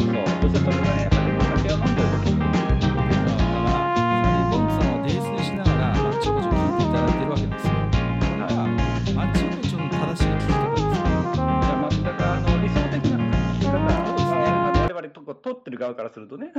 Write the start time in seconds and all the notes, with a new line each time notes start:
Already playing: A#2 C4 C#4 F4 G4
0.00 G3
0.13 C#4 F4
0.26 F3 G#3 C#4 F4, muted fingered electric bass stroke, snare, closed hi-hat, high conga, shekere
0.42 F2, kick
0.55 C#3 C4 C#4 F4 G#4, closed hi-hat, high conga, shekere
0.70 C#4 F4, snare
0.83 G#1 F3 G#3 C#4 F4, snare, open hi-hat, low conga, shekere
0.99 closed hi-hat
1.11 G#1 D#3 G#3 C4 G4, kick, closed hi-hat, shekere
1.26 G#3 A#3 C4 D#4 G4, high conga
1.39 C#3 D#3 G#3 C4 G4, kick, snare, closed hi-hat, high conga, shekere
1.56 G#1, kick, snare
1.69 D#3, closed hi-hat, shekere
1.82 C4 G4, muted clean electric guitar stroke, snare, high conga
1.96 G1 D#3 F3 G#3 C4 G4, open hi-hat, low conga, shekere
2.12 A#3 C4 D#4 A#4
2.26 D#2 G3, closed hi-hat, shekere
2.41 G#3 C4 G4, high conga
2.53 D#3 F3 G#3 C4 G4 G#5, muted fingered electric bass stroke, snare, closed hi-hat, high conga, shekere
2.69 C2, kick
2.81 D#3 A#3 C4 D#4 G4 G5, high tom, high conga, shekere
2.97 G#3 C4 G4 F5, mid tom
3.10 G#1 D#3 G3 G#3 C4 G4, snare, low conga, shekere
3.27 snare
3.38 A#1 F3 G#3 C#4 F4, kick, crash, shekere
3.55 C#4 F4
3.67 C#3 G#3 C#4 F4, kick, snare, closed hi-hat, high conga, shekere
3.96 A#2, muted clean electric guitar stroke, closed hi-hat, shekere
4.11 C#4 F4, high conga
4.24 A#1 F3 G#3 C#4 F4, kick, open hi-hat, low conga, shekere
4.52 G#1 G3 D#4, closed hi-hat, shekere
4.68 C#4 F4
4.80 F3 G#3 C#4 F4, kick, snare, closed hi-hat, high conga, shekere
5.08 C#3 A#3, closed hi-hat, high conga, shekere
5.25 C#4 F4
5.37 F3 G#3 C#4 F4, closed hi-hat, low conga, shekere
5.53 muted fingered electric bass stroke
5.65 G#1 D#3 G#3 C4 G4, kick, closed hi-hat, shekere
5.81 G#3 C4 G4, high conga
5.94 C#3 D#3 G#3 C4 G4 G#4, kick, snare, closed hi-hat, high conga, shekere
6.11 A#4, snare
6.23 G#1 G#4, muted clean electric guitar stroke, closed hi-hat, shekere
6.37 G#3 C4 F4 G4, high conga
6.51 F2 D#3 G3 C4 D#4 G4, kick, open hi-hat, low conga, shekere
6.70 F4
6.78 D#2 G3, snare, closed hi-hat, shekere
6.84 D#4
6.94 G#3 C4 G4, snare
7.07 D#3 F3 G#3 C4 G4, kick, snare, closed hi-hat, high conga, shekere
7.23 muted fingered electric bass stroke
7.36 G#1, muted clean electric guitar stroke, closed hi-hat, high conga, shekere
7.52 G#3 C4 G4
7.64 G#1 D#3 F3 G#3 C4 G4, closed hi-hat, high conga, low conga, shekere
7.93 A#1 G#3 C#4 F4, muted clean electric guitar stroke, kick, closed hi-hat, shekere
8.09 C#4 F4
8.21 C#3 G#3 C#4 F4, kick, snare, closed hi-hat, high conga, shekere
8.49 A#2, muted clean electric guitar stroke, closed hi-hat, shekere
8.65 C#4 F4, high conga
8.78 A#1 F3 G#3 C#4 F4, kick, open hi-hat, low conga, shekere
8.94 snare
9.06 G#1 G3, closed hi-hat, shekere
9.22 C#4 F4, high conga
9.34 F3 G#3 C#4 F4, kick, snare, closed hi-hat, high conga, shekere
9.50 snare
9.63 C#3, closed hi-hat, high conga, shekere
9.78 C#4 F4
9.91 F3 G#3 C#4 F4, closed hi-hat, low conga, shekere
10.08 muted fingered electric bass stroke
10.20 G#1 D#3 G#3 C4 G4, kick, closed hi-hat, shekere
10.35 G#3 C4 G4
10.48 C#3 D#3 G#3 C4 G4, kick, snare, closed hi-hat, high conga, shekere
10.52 G#4
10.68 A#4
10.76 G#1 D#3 G#4, closed hi-hat, shekere
10.92 G#3 G4, muted clean electric guitar stroke, snare, high conga
10.97 F4
11.04 F2 D#3 F3 G#3 C4 G4, kick, open hi-hat, low conga, shekere
11.09 D#4
11.24 F4
11.33 D#2, muted clean electric guitar stroke, closed hi-hat, shekere
11.37 C4
11.48 G#3 C4 G4, high conga
11.61 D#3 F3 G#3 C4 G4, kick, snare, closed hi-hat, high conga, shekere
11.78 muted fingered electric bass stroke
11.90 G#1 D#3, snare, closed hi-hat, high conga, shekere
12.05 G#3 C4 G4
12.18 G#1 D#3 F3 C4 G4, open hi-hat, low conga, shekere
12.47 A#1 F3 G#3 C#4 F4, kick, closed hi-hat, shekere
12.62 C#4 F4
12.75 C#3 G#3 C#4 F4, kick, snare, closed hi-hat, high conga, shekere
12.91 snare, low conga
13.04 A#2 D#3, snare, closed hi-hat, shekere
13.19 C#4 F4, high conga
13.31 A#1 F3 G#3 C#4 F4, kick, open hi-hat, low conga, shekere
13.61 G#1 G3 C#4, snare, closed hi-hat, shekere
13.76 C#4 D#4 F4, high conga
13.88 F3 G#3 C#4 F4, kick, snare, closed hi-hat, high conga, shekere
13.93 F4
14.05 snare
14.17 C#3, closed hi-hat, high conga, shekere
14.33 C#4 F4
14.46 F3 G#3 C#4 F4, closed hi-hat, high conga, low conga, shekere
14.62 muted fingered electric bass stroke
14.74 G#1 D#3 G#3 C4 G4, kick, closed hi-hat, shekere